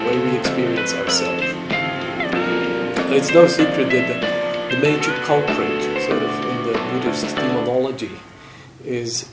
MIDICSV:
0, 0, Header, 1, 5, 480
1, 0, Start_track
1, 0, Tempo, 628931
1, 1784, Time_signature, 4, 2, 24, 8
1, 6544, End_track
2, 0, Start_track
2, 0, Title_t, "Lead electric guitar"
2, 0, Program_c, 0, 29
2, 0, Note_on_c, 0, 69, 86
2, 589, Note_off_c, 0, 69, 0
2, 592, Note_on_c, 0, 71, 100
2, 832, Note_off_c, 0, 71, 0
2, 835, Note_on_c, 0, 69, 94
2, 1076, Note_off_c, 0, 69, 0
2, 1082, Note_on_c, 0, 72, 99
2, 1144, Note_off_c, 0, 72, 0
2, 1320, Note_on_c, 0, 77, 105
2, 1677, Note_off_c, 0, 77, 0
2, 1680, Note_on_c, 0, 74, 91
2, 1784, Note_off_c, 0, 74, 0
2, 1797, Note_on_c, 0, 70, 90
2, 2509, Note_off_c, 0, 70, 0
2, 2512, Note_on_c, 0, 72, 93
2, 2732, Note_off_c, 0, 72, 0
2, 2745, Note_on_c, 0, 74, 101
2, 2976, Note_off_c, 0, 74, 0
2, 2980, Note_on_c, 0, 76, 102
2, 3228, Note_off_c, 0, 76, 0
2, 3231, Note_on_c, 0, 74, 94
2, 3563, Note_off_c, 0, 74, 0
2, 3593, Note_on_c, 0, 72, 83
2, 3703, Note_off_c, 0, 72, 0
2, 3706, Note_on_c, 0, 69, 87
2, 3824, Note_off_c, 0, 69, 0
2, 3827, Note_on_c, 0, 71, 86
2, 4179, Note_off_c, 0, 71, 0
2, 4182, Note_on_c, 0, 69, 83
2, 4545, Note_on_c, 0, 72, 84
2, 4554, Note_off_c, 0, 69, 0
2, 4666, Note_off_c, 0, 72, 0
2, 4666, Note_on_c, 0, 74, 82
2, 5385, Note_off_c, 0, 74, 0
2, 5630, Note_on_c, 0, 74, 84
2, 5851, Note_off_c, 0, 74, 0
2, 6544, End_track
3, 0, Start_track
3, 0, Title_t, "Twelve-string acoustic guitar"
3, 0, Program_c, 1, 25
3, 0, Note_on_c, 1, 41, 73
3, 0, Note_on_c, 1, 48, 74
3, 0, Note_on_c, 1, 53, 86
3, 0, Note_on_c, 1, 57, 79
3, 0, Note_on_c, 1, 60, 84
3, 0, Note_on_c, 1, 65, 91
3, 329, Note_off_c, 1, 41, 0
3, 336, Note_off_c, 1, 48, 0
3, 338, Note_on_c, 1, 41, 81
3, 343, Note_off_c, 1, 57, 0
3, 345, Note_off_c, 1, 53, 0
3, 345, Note_on_c, 1, 48, 80
3, 346, Note_off_c, 1, 60, 0
3, 348, Note_on_c, 1, 53, 86
3, 354, Note_off_c, 1, 65, 0
3, 354, Note_on_c, 1, 57, 86
3, 354, Note_on_c, 1, 60, 88
3, 357, Note_on_c, 1, 65, 89
3, 568, Note_off_c, 1, 65, 0
3, 577, Note_on_c, 1, 65, 58
3, 579, Note_off_c, 1, 60, 0
3, 581, Note_off_c, 1, 41, 0
3, 584, Note_off_c, 1, 48, 0
3, 585, Note_off_c, 1, 53, 0
3, 587, Note_off_c, 1, 57, 0
3, 588, Note_on_c, 1, 60, 55
3, 596, Note_on_c, 1, 57, 55
3, 604, Note_on_c, 1, 53, 47
3, 804, Note_off_c, 1, 53, 0
3, 813, Note_on_c, 1, 53, 64
3, 815, Note_off_c, 1, 57, 0
3, 820, Note_off_c, 1, 65, 0
3, 824, Note_on_c, 1, 57, 60
3, 826, Note_off_c, 1, 60, 0
3, 834, Note_on_c, 1, 60, 58
3, 842, Note_on_c, 1, 65, 72
3, 1051, Note_off_c, 1, 65, 0
3, 1058, Note_off_c, 1, 53, 0
3, 1060, Note_on_c, 1, 65, 55
3, 1062, Note_off_c, 1, 60, 0
3, 1064, Note_off_c, 1, 57, 0
3, 1071, Note_on_c, 1, 60, 49
3, 1081, Note_on_c, 1, 57, 50
3, 1087, Note_on_c, 1, 53, 47
3, 1301, Note_off_c, 1, 53, 0
3, 1302, Note_off_c, 1, 65, 0
3, 1303, Note_on_c, 1, 41, 84
3, 1305, Note_off_c, 1, 57, 0
3, 1307, Note_on_c, 1, 48, 85
3, 1308, Note_off_c, 1, 60, 0
3, 1311, Note_on_c, 1, 53, 90
3, 1314, Note_on_c, 1, 57, 90
3, 1315, Note_on_c, 1, 60, 93
3, 1319, Note_on_c, 1, 65, 91
3, 1777, Note_off_c, 1, 53, 0
3, 1783, Note_off_c, 1, 41, 0
3, 1786, Note_off_c, 1, 48, 0
3, 1786, Note_on_c, 1, 53, 81
3, 1788, Note_off_c, 1, 57, 0
3, 1790, Note_off_c, 1, 60, 0
3, 1791, Note_on_c, 1, 58, 83
3, 1792, Note_off_c, 1, 65, 0
3, 1795, Note_on_c, 1, 62, 89
3, 1801, Note_on_c, 1, 65, 83
3, 2247, Note_off_c, 1, 53, 0
3, 2254, Note_off_c, 1, 58, 0
3, 2256, Note_on_c, 1, 53, 82
3, 2264, Note_on_c, 1, 58, 86
3, 2265, Note_off_c, 1, 62, 0
3, 2266, Note_off_c, 1, 65, 0
3, 2268, Note_on_c, 1, 62, 86
3, 2275, Note_on_c, 1, 65, 94
3, 2491, Note_off_c, 1, 65, 0
3, 2500, Note_off_c, 1, 53, 0
3, 2500, Note_on_c, 1, 65, 61
3, 2504, Note_off_c, 1, 58, 0
3, 2504, Note_off_c, 1, 62, 0
3, 2513, Note_on_c, 1, 62, 57
3, 2528, Note_on_c, 1, 58, 46
3, 2742, Note_off_c, 1, 65, 0
3, 2749, Note_off_c, 1, 62, 0
3, 2751, Note_off_c, 1, 58, 0
3, 2753, Note_on_c, 1, 53, 58
3, 2760, Note_on_c, 1, 58, 64
3, 2770, Note_on_c, 1, 62, 66
3, 2779, Note_on_c, 1, 65, 64
3, 2974, Note_off_c, 1, 65, 0
3, 2984, Note_on_c, 1, 65, 55
3, 2989, Note_off_c, 1, 53, 0
3, 2989, Note_off_c, 1, 62, 0
3, 2993, Note_off_c, 1, 58, 0
3, 2998, Note_on_c, 1, 62, 55
3, 3013, Note_on_c, 1, 58, 44
3, 3217, Note_off_c, 1, 58, 0
3, 3218, Note_on_c, 1, 53, 83
3, 3221, Note_off_c, 1, 62, 0
3, 3224, Note_off_c, 1, 65, 0
3, 3227, Note_on_c, 1, 58, 78
3, 3230, Note_on_c, 1, 62, 85
3, 3240, Note_on_c, 1, 65, 88
3, 3697, Note_off_c, 1, 53, 0
3, 3700, Note_on_c, 1, 50, 84
3, 3705, Note_off_c, 1, 58, 0
3, 3708, Note_on_c, 1, 57, 89
3, 3710, Note_off_c, 1, 62, 0
3, 3712, Note_off_c, 1, 65, 0
3, 3713, Note_on_c, 1, 59, 89
3, 3716, Note_on_c, 1, 66, 83
3, 4170, Note_off_c, 1, 50, 0
3, 4177, Note_off_c, 1, 57, 0
3, 4179, Note_on_c, 1, 50, 74
3, 4186, Note_off_c, 1, 59, 0
3, 4186, Note_on_c, 1, 57, 76
3, 4189, Note_off_c, 1, 66, 0
3, 4195, Note_on_c, 1, 59, 86
3, 4198, Note_on_c, 1, 66, 94
3, 4410, Note_off_c, 1, 66, 0
3, 4419, Note_on_c, 1, 66, 62
3, 4422, Note_off_c, 1, 50, 0
3, 4424, Note_off_c, 1, 59, 0
3, 4426, Note_off_c, 1, 57, 0
3, 4433, Note_on_c, 1, 59, 52
3, 4445, Note_on_c, 1, 57, 46
3, 4662, Note_off_c, 1, 66, 0
3, 4663, Note_off_c, 1, 57, 0
3, 4664, Note_on_c, 1, 50, 58
3, 4669, Note_off_c, 1, 59, 0
3, 4672, Note_on_c, 1, 57, 60
3, 4681, Note_on_c, 1, 59, 63
3, 4689, Note_on_c, 1, 66, 65
3, 4888, Note_off_c, 1, 66, 0
3, 4897, Note_on_c, 1, 66, 55
3, 4902, Note_off_c, 1, 59, 0
3, 4904, Note_off_c, 1, 50, 0
3, 4909, Note_off_c, 1, 57, 0
3, 4912, Note_on_c, 1, 59, 48
3, 4924, Note_on_c, 1, 57, 42
3, 5133, Note_off_c, 1, 57, 0
3, 5135, Note_on_c, 1, 50, 78
3, 5140, Note_off_c, 1, 59, 0
3, 5141, Note_off_c, 1, 66, 0
3, 5142, Note_on_c, 1, 57, 80
3, 5150, Note_on_c, 1, 59, 82
3, 5156, Note_on_c, 1, 66, 83
3, 5601, Note_off_c, 1, 50, 0
3, 5604, Note_off_c, 1, 57, 0
3, 5610, Note_on_c, 1, 50, 85
3, 5612, Note_off_c, 1, 59, 0
3, 5613, Note_on_c, 1, 57, 79
3, 5619, Note_off_c, 1, 66, 0
3, 5621, Note_on_c, 1, 59, 85
3, 5628, Note_on_c, 1, 66, 84
3, 5809, Note_off_c, 1, 50, 0
3, 5811, Note_off_c, 1, 57, 0
3, 5815, Note_off_c, 1, 59, 0
3, 5818, Note_off_c, 1, 66, 0
3, 6544, End_track
4, 0, Start_track
4, 0, Title_t, "Picked electric bass"
4, 0, Program_c, 2, 34
4, 0, Note_on_c, 2, 41, 109
4, 284, Note_off_c, 2, 41, 0
4, 344, Note_on_c, 2, 41, 100
4, 767, Note_off_c, 2, 41, 0
4, 820, Note_on_c, 2, 41, 107
4, 1669, Note_off_c, 2, 41, 0
4, 1779, Note_on_c, 2, 41, 116
4, 2205, Note_off_c, 2, 41, 0
4, 2276, Note_on_c, 2, 41, 104
4, 2694, Note_off_c, 2, 41, 0
4, 2742, Note_on_c, 2, 41, 110
4, 3705, Note_off_c, 2, 41, 0
4, 3705, Note_on_c, 2, 38, 109
4, 4128, Note_off_c, 2, 38, 0
4, 4192, Note_on_c, 2, 38, 105
4, 4612, Note_off_c, 2, 38, 0
4, 4662, Note_on_c, 2, 38, 109
4, 5087, Note_off_c, 2, 38, 0
4, 5148, Note_on_c, 2, 35, 89
4, 5362, Note_off_c, 2, 35, 0
4, 5392, Note_on_c, 2, 38, 84
4, 5605, Note_off_c, 2, 38, 0
4, 5625, Note_on_c, 2, 38, 101
4, 5848, Note_off_c, 2, 38, 0
4, 6544, End_track
5, 0, Start_track
5, 0, Title_t, "Drums"
5, 98, Note_on_c, 9, 51, 81
5, 175, Note_off_c, 9, 51, 0
5, 336, Note_on_c, 9, 51, 110
5, 343, Note_on_c, 9, 38, 125
5, 412, Note_off_c, 9, 51, 0
5, 419, Note_off_c, 9, 38, 0
5, 580, Note_on_c, 9, 51, 82
5, 656, Note_off_c, 9, 51, 0
5, 815, Note_on_c, 9, 51, 105
5, 818, Note_on_c, 9, 36, 87
5, 891, Note_off_c, 9, 51, 0
5, 895, Note_off_c, 9, 36, 0
5, 1057, Note_on_c, 9, 51, 83
5, 1133, Note_off_c, 9, 51, 0
5, 1294, Note_on_c, 9, 51, 101
5, 1301, Note_on_c, 9, 38, 119
5, 1371, Note_off_c, 9, 51, 0
5, 1378, Note_off_c, 9, 38, 0
5, 1536, Note_on_c, 9, 51, 75
5, 1612, Note_off_c, 9, 51, 0
5, 1770, Note_on_c, 9, 49, 108
5, 1777, Note_on_c, 9, 36, 119
5, 1846, Note_off_c, 9, 49, 0
5, 1854, Note_off_c, 9, 36, 0
5, 2015, Note_on_c, 9, 51, 74
5, 2091, Note_off_c, 9, 51, 0
5, 2258, Note_on_c, 9, 51, 103
5, 2265, Note_on_c, 9, 38, 124
5, 2334, Note_off_c, 9, 51, 0
5, 2341, Note_off_c, 9, 38, 0
5, 2504, Note_on_c, 9, 51, 77
5, 2580, Note_off_c, 9, 51, 0
5, 2740, Note_on_c, 9, 36, 92
5, 2740, Note_on_c, 9, 51, 102
5, 2816, Note_off_c, 9, 51, 0
5, 2817, Note_off_c, 9, 36, 0
5, 2979, Note_on_c, 9, 51, 79
5, 3056, Note_off_c, 9, 51, 0
5, 3219, Note_on_c, 9, 51, 100
5, 3226, Note_on_c, 9, 38, 113
5, 3295, Note_off_c, 9, 51, 0
5, 3302, Note_off_c, 9, 38, 0
5, 3463, Note_on_c, 9, 51, 81
5, 3540, Note_off_c, 9, 51, 0
5, 3702, Note_on_c, 9, 36, 117
5, 3703, Note_on_c, 9, 51, 108
5, 3779, Note_off_c, 9, 36, 0
5, 3780, Note_off_c, 9, 51, 0
5, 3938, Note_on_c, 9, 51, 83
5, 4015, Note_off_c, 9, 51, 0
5, 4179, Note_on_c, 9, 51, 111
5, 4186, Note_on_c, 9, 38, 117
5, 4255, Note_off_c, 9, 51, 0
5, 4262, Note_off_c, 9, 38, 0
5, 4424, Note_on_c, 9, 51, 81
5, 4500, Note_off_c, 9, 51, 0
5, 4663, Note_on_c, 9, 36, 88
5, 4663, Note_on_c, 9, 51, 113
5, 4739, Note_off_c, 9, 51, 0
5, 4740, Note_off_c, 9, 36, 0
5, 4901, Note_on_c, 9, 51, 82
5, 4977, Note_off_c, 9, 51, 0
5, 5144, Note_on_c, 9, 51, 107
5, 5151, Note_on_c, 9, 38, 110
5, 5220, Note_off_c, 9, 51, 0
5, 5227, Note_off_c, 9, 38, 0
5, 5389, Note_on_c, 9, 48, 67
5, 5465, Note_off_c, 9, 48, 0
5, 5516, Note_on_c, 9, 38, 101
5, 5593, Note_off_c, 9, 38, 0
5, 5624, Note_on_c, 9, 36, 117
5, 5626, Note_on_c, 9, 57, 90
5, 5701, Note_off_c, 9, 36, 0
5, 5702, Note_off_c, 9, 57, 0
5, 6544, End_track
0, 0, End_of_file